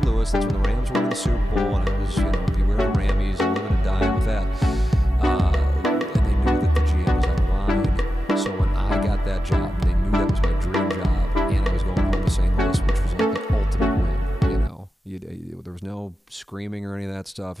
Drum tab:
SD |----r-rr----r--r|----r-rr--------|----r-rr----r--r|----r-rr--------|
BD |o--o----o-----o-|o--o----------o-|o--o----o-----o-|o--o----------o-|

SD |----r-rr----r--r|----r-rr--------|
BD |o--o----o-----o-|o--o----------o-|